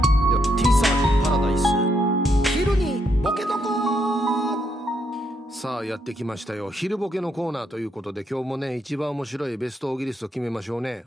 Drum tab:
HH |x-xxx-x-|---o----|--------|--------|
CP |----x---|----x---|--------|--------|
BD |o--o-o--|---o-o-o|--------|--------|

HH |--------|--------|
CP |--------|--------|
BD |--------|--------|